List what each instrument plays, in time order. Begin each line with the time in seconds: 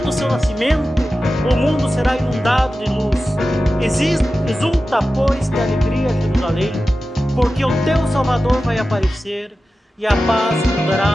Already playing: grand piano F#3 A#3 C#4 D#4 F4, french horn section F#3 C#4 F4 D#5
0.03 slap bass A#1, closed hi-hat, muted conga
0.17 slap bass A#2, closed hi-hat, high conga, low conga
0.29 closed hi-hat, high conga, low conga
0.43 kick, closed hi-hat, muted conga
0.57 closed hi-hat, muted conga
0.70 slap bass D#2, kick, closed hi-hat
0.84 closed hi-hat
0.97 kick, snare, muted conga
1.10 slap bass A#1, closed hi-hat
1.22 slap bass G#1, french horn section C3 F#3 G#4 D#5, grand piano F#3 A#3 C4 D#4, open hi-hat, high conga, low conga
1.37 slap bass G1, closed hi-hat
1.51 slap bass G#1, kick, closed hi-hat
1.65 snare, closed hi-hat, muted conga
1.79 slap bass G#1, closed hi-hat
1.92 closed hi-hat
2.05 kick, snare, muted conga
2.18 slap bass G#1, closed hi-hat, muted conga
2.31 slap bass G#2, closed hi-hat, high conga, low conga
2.45 closed hi-hat, high conga, low conga
2.58 kick, closed hi-hat, muted conga
2.72 closed hi-hat, muted conga
2.85 slap bass C2, closed hi-hat
3.00 closed hi-hat
3.12 kick, snare, muted conga
3.26 slap bass G#1, closed hi-hat, muted conga
3.37 slap bass F#1, grand piano F#3 A#3 B3 F4, open hi-hat, high conga, low conga
3.46 grand piano C4
3.53 slap bass G1, closed hi-hat
3.66 slap bass G#1, kick, closed hi-hat, muted conga
3.81 closed hi-hat, muted conga
3.93 slap bass G#1, closed hi-hat
4.07 closed hi-hat
4.20 kick, snare
4.33 slap bass G#1, closed hi-hat, muted conga
4.46 slap bass G#2, closed hi-hat, high conga, low conga
4.60 closed hi-hat, high conga, low conga
4.73 kick, closed hi-hat, muted conga
4.87 closed hi-hat, muted conga
5.00 slap bass C2, closed hi-hat
5.14 closed hi-hat
5.28 kick, snare
5.41 slap bass G#1, closed hi-hat
5.51 slap bass G#1, grand piano F3 G#3 C4 D#4, french horn section F4, open hi-hat, high conga, low conga
5.56 french horn section C5
5.68 slap bass G1, closed hi-hat
5.81 slap bass G#1, kick, closed hi-hat, muted conga
5.95 closed hi-hat, muted conga
6.08 slap bass G#1, closed hi-hat
6.21 closed hi-hat
6.35 kick, snare, muted conga
6.48 slap bass G#1, closed hi-hat, muted conga
6.61 slap bass G#2, closed hi-hat, high conga, low conga
6.74 closed hi-hat, high conga, low conga
6.87 kick, closed hi-hat
7.01 closed hi-hat, muted conga
7.15 slap bass C#2, closed hi-hat
7.29 closed hi-hat
7.42 kick, snare, muted conga
7.56 slap bass G#1, closed hi-hat
7.67 slap bass F#1, grand piano F3 G#3 C4 D#4, open hi-hat, high conga, low conga
7.82 slap bass G1, closed hi-hat
7.96 slap bass G#1, kick, closed hi-hat, muted conga
8.10 snare, closed hi-hat, muted conga
8.24 slap bass G#1, closed hi-hat
8.36 closed hi-hat
8.50 kick, snare, muted conga
8.63 slap bass G#1, closed hi-hat
8.77 slap bass G#2, closed hi-hat, high conga, low conga
8.90 closed hi-hat, high conga, low conga
9.03 kick, crash
10.09 slap bass D#2, grand piano F3 A#3 C4 F#4, french horn section F#3 C4 D#4 C5, string section F4 F5, kick, crash, tambourine
10.15 grand piano F#3
10.24 closed hi-hat, tambourine, muted conga
10.37 closed hi-hat, tambourine
10.50 slap bass D#3, closed hi-hat
10.65 muted slap bass stroke, kick, snare, tambourine, muted conga
10.78 slap bass D#3, closed hi-hat
10.92 closed hi-hat, tambourine, high conga, low conga
11.04 slap bass D#2, closed hi-hat, tambourine, high conga, low conga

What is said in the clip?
do seu nascimento, o mundo será inundado de luz Exulta, pois, de alegria, Jerusalém, porque o teu Salvador vai aparecer e a paz inundará